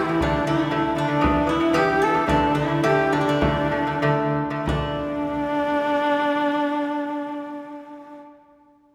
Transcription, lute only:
0.08 0.18 A2 medium
0.08 0.19 E3 medium
0.22 0.42 D3 medium
0.22 0.42 A3 loud
0.46 0.56 D3 medium
0.46 0.57 A3 medium
0.59 0.69 D3 medium
0.59 0.69 A3 medium
0.71 0.91 D3 loud
0.71 0.92 A3 loud
0.96 1.07 D3 medium
0.96 1.07 A3 medium
1.08 1.19 D3 medium
1.08 1.19 A3 medium
1.21 1.42 E3 medium
1.21 1.42 B3 loud
1.47 1.58 E3 medium
1.47 1.58 B3 medium
1.60 1.71 E3 medium
1.60 1.71 B3 medium
1.73 2.06 E3 loud
1.73 2.07 B3 loud
2.14 2.25 E3 medium
2.14 2.25 B3 medium
2.27 2.50 D3 medium
2.27 2.50 A3 medium
2.54 2.66 D3 medium
2.54 2.67 A3 medium
2.68 2.80 D3 medium
2.68 2.81 A3 medium
2.83 3.07 D3 medium
2.83 3.07 A3 loud
3.12 3.24 D3 medium
3.12 3.25 A3 medium
3.27 3.39 D3 medium
3.27 3.39 A3 medium
3.41 3.66 D3 medium
3.41 3.66 A3 loud
3.71 3.84 D3 medium
3.71 3.84 A3 medium
3.87 4.00 D3 medium
3.87 4.00 A3 medium
4.02 4.41 D3 loud
4.02 4.41 A3 loud
4.50 4.64 D3 medium
4.50 4.64 A3 medium
4.66 8.16 D3 medium
4.66 8.20 A3 medium

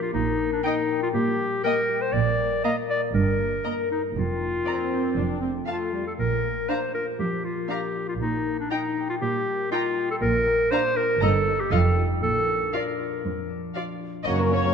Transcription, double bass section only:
0.13 0.53 A#1 medium
2.14 2.54 A#1 medium
3.14 3.54 G1 medium
4.15 4.56 F1 soft
5.17 5.58 F1 soft
6.19 6.59 A#1 soft
8.20 8.60 A#1 soft
10.21 10.61 A#1 medium
11.21 11.61 G1 medium
11.72 12.12 F1 medium
12.22 12.63 A#1 soft
14.25 14.70 F#1 soft

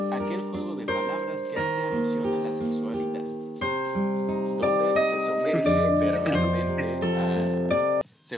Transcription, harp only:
0.00 1.03 A4 medium
0.00 1.35 D5 medium
0.88 2.86 C5 medium
1.56 3.68 A#4 medium
3.61 5.59 C5 medium
4.63 5.02 D5 medium
4.96 5.72 D#5 loud
5.66 7.50 D5 medium
6.35 8.01 C5 medium
7.02 8.01 A4 medium
7.70 8.01 D5 medium

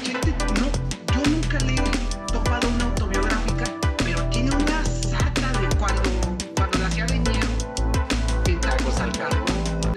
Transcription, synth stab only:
0.14 0.21 C4 medium
0.14 0.21 A4 medium
0.14 0.21 B4 medium
0.40 1.06 D4 medium
0.40 1.06 G4 medium
0.40 1.06 B4 medium
1.08 1.15 D4 medium
1.08 1.15 G4 medium
1.08 1.15 B4 medium
1.77 2.44 D4 medium
1.77 2.43 G4 medium
1.77 2.43 B4 medium
2.46 2.52 D4 medium
2.46 2.52 G4 medium
2.46 2.52 B4 loud
3.14 3.81 D4 medium
3.14 3.81 G4 medium
3.14 3.81 B4 medium
3.83 3.90 D4 medium
3.83 3.90 G4 medium
3.83 3.90 B4 medium
4.51 5.18 D4 medium
4.51 5.18 G4 medium
4.51 5.18 B4 medium
5.54 5.61 D4 medium
5.54 5.61 G4 medium
5.54 5.61 B4 medium
5.63 5.70 D4 medium
5.63 5.70 G4 medium
5.63 5.70 B4 medium
5.88 6.55 C4 medium
5.88 6.55 A4 medium
5.88 6.55 B4 medium
6.57 6.64 C4 medium
6.57 6.64 A4 medium
6.57 6.64 B4 medium
7.25 7.92 C4 medium
7.25 7.92 A4 medium
7.25 7.92 B4 medium
7.94 8.01 C4 medium
7.94 8.01 A4 medium
7.94 8.01 B4 medium
8.63 9.29 C4 medium
8.63 9.29 A4 medium
8.63 9.29 B4 medium
9.31 9.38 C4 medium
9.31 9.38 A4 medium
9.31 9.38 B4 loud

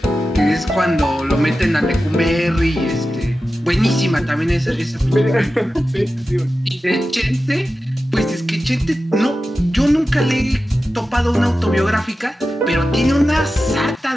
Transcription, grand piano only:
0.03 0.91 F#3 medium
0.03 0.91 B3 medium
0.03 0.92 E4 medium
0.03 0.92 G#4 medium
0.38 0.66 F#5 medium
0.70 0.98 E5 medium
1.03 1.13 A5 medium
1.30 1.48 G3 medium
1.30 1.48 A3 medium
1.30 1.48 D4 medium
1.30 1.48 D#4 medium
1.82 1.92 F3 medium
1.82 1.93 A3 medium
1.82 1.93 B3 medium
1.82 1.93 F4 medium
2.13 2.24 F3 medium
2.13 2.24 A3 medium
2.13 2.25 B3 medium
2.13 2.25 E4 medium
2.76 3.18 D3 soft
2.76 3.18 G3 soft
2.76 3.18 C4 soft
2.76 3.18 E4 medium
3.85 4.02 G3 medium
3.85 4.03 A#3 soft
3.85 4.03 C#4 soft
3.85 4.03 E4 medium
5.11 5.29 D3 soft
5.11 5.29 G3 soft
5.11 5.30 C4 soft
5.11 5.30 E4 medium
6.90 7.01 G3 medium
6.90 7.01 C4 soft
6.90 7.01 F4 soft
6.90 7.01 A4 medium
8.16 8.27 A3 medium
8.16 8.27 D4 medium
8.16 8.28 G4 medium
8.16 8.28 C5 medium
9.12 9.53 A3 medium
9.12 9.53 D4 medium
9.12 9.54 G4 medium
9.12 9.54 B4 medium
10.19 10.37 A3 soft
10.19 10.37 D4 soft
10.19 10.37 G4 soft
10.19 10.37 B4 medium
11.65 11.76 A3 medium
11.65 11.77 D4 medium
11.65 11.77 G4 medium
11.65 11.77 C5 medium
12.40 12.59 A3 medium
12.40 12.59 D4 soft
12.40 12.59 G4 soft
12.40 12.59 D5 medium
12.61 12.91 D4 medium
12.61 12.93 E4 medium
12.61 12.90 B4 medium
12.91 13.03 E3 medium
12.91 13.03 A3 medium
12.91 13.03 D4 soft
12.91 13.53 E4 soft
12.91 13.03 G4 medium
12.91 13.38 C5 medium
13.37 13.58 G4 soft
13.37 13.95 B4 soft
13.37 13.55 D5 medium
13.56 13.68 E4 soft
13.56 13.95 G4 soft
13.56 13.95 C5 medium
13.68 13.86 E3 soft
13.68 13.86 A3 soft
13.68 13.86 D4 soft
13.68 13.86 E4 medium

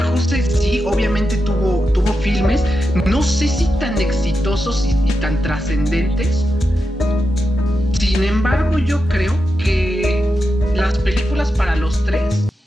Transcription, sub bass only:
0.00 0.32 E2 loud
0.35 0.52 B1 medium
0.54 0.71 C#2 loud
0.92 2.41 G#1 loud
2.44 3.17 C#2 loud
3.20 3.54 C#2 medium
3.58 3.75 C#2 loud
3.96 5.44 G#1 loud
5.48 6.20 G#1 medium
6.24 6.57 C#2 loud
6.62 6.79 E2 loud
7.00 8.48 B1 loud
8.52 9.24 E2 loud
9.28 9.61 E2 medium
9.66 9.83 E2 loud
10.03 11.52 B1 loud
11.55 11.93 B1 medium
11.93 12.27 B1 loud
12.31 12.49 G#2 loud

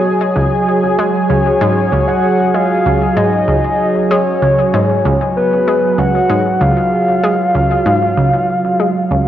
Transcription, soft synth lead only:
1.29 2.09 C#5 loud
2.07 2.56 F#5 loud
2.54 3.18 F5 loud
3.17 4.11 D#5 loud
4.11 5.01 C#5 medium
5.36 6.01 B4 loud
5.99 6.63 F#5 loud
6.62 9.28 F5 loud

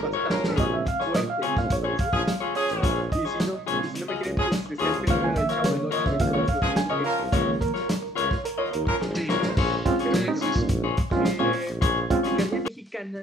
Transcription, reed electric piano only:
0.03 0.32 A#4 medium
0.31 0.44 C#5 medium
0.58 0.96 C#3 medium
0.58 0.96 G#3 medium
0.58 0.96 C4 medium
0.58 0.74 D#5 loud
0.74 0.88 E5 medium
0.88 1.02 F5 loud
1.02 1.16 C#5 medium
1.16 1.30 D#5 loud
1.30 1.44 F5 medium
1.43 1.68 C#3 soft
1.43 1.68 G#3 soft
1.43 1.69 C4 medium
1.43 1.57 G#5 medium
1.58 1.72 F5 loud
1.72 2.01 C#5 medium
2.00 2.58 F5 loud
2.56 3.14 C#5 medium
3.12 3.64 D#5 loud
3.67 4.05 C#3 medium
3.67 4.05 G#3 soft
3.67 4.05 C4 medium
5.08 6.18 D#3 medium
5.08 6.19 F3 medium
5.08 6.20 A#3 medium
5.08 5.24 F5 loud
5.24 5.36 G#5 loud
5.37 5.51 E5 loud
5.52 5.66 F5 loud
5.66 5.94 C#5 loud
5.93 6.07 D#5 medium
6.07 6.21 E5 medium
6.20 6.45 D#3 medium
6.20 6.46 F3 soft
6.20 6.46 A#3 medium
6.20 6.35 F5 medium
6.35 6.49 C#5 medium
6.49 6.78 F5 loud
6.77 6.91 G#5 loud
6.90 7.05 D#5 medium
7.04 7.33 F5 loud
7.32 7.70 D#3 medium
7.32 7.70 F3 medium
7.32 7.70 A#3 medium
7.32 7.62 C#5 loud
7.61 8.19 A#4 loud
8.16 8.46 C#5 medium
8.45 8.60 A#4 medium
8.58 8.73 C#5 loud
8.73 9.02 A#4 medium
9.02 9.28 G#4 medium
9.85 10.13 G#3 loud
9.85 10.13 C4 loud
9.85 10.14 C#4 loud
9.85 10.14 F4 loud
10.28 10.84 G#3 medium
10.28 10.84 C4 medium
10.28 10.84 C#4 medium
10.28 10.84 D#4 loud
11.11 11.30 G#3 loud
11.11 11.30 C4 loud
11.11 11.31 C#4 loud
11.11 11.31 F4 loud
11.40 11.49 G#3 medium
11.40 11.49 C4 medium
11.40 11.49 C#4 medium
11.40 11.49 F4 loud
11.55 11.61 F4 soft
12.10 12.38 G#3 loud
12.10 12.38 C4 loud
12.10 12.38 C#4 loud
12.10 12.38 F4 loud
12.52 12.68 G#3 medium
12.52 12.68 C4 medium
12.52 12.68 C#4 medium
12.52 12.68 F4 loud

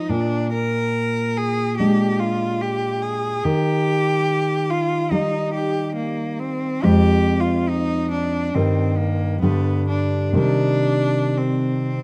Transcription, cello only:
0.00 0.11 D#4 soft
0.09 0.52 D4 medium
0.53 1.39 A#4 medium
1.37 1.77 G#4 medium
1.77 2.21 G4 medium
2.19 2.63 F4 medium
2.61 3.04 G4 medium
3.02 3.46 G#4 medium
3.44 4.71 G4 medium
4.70 5.12 F4 medium
5.11 5.53 D#4 medium
5.54 5.95 G4 medium
5.96 6.41 A#3 medium
6.39 6.85 C4 medium
6.83 7.42 G4 medium
7.40 7.70 F4 medium
7.69 8.10 D#4 medium
8.11 8.56 D4 medium
8.54 8.99 C4 soft
8.97 9.41 A#3 soft
9.41 9.88 B3 soft
9.88 10.37 D4 soft
10.38 11.39 D4 medium
11.37 12.03 C4 soft

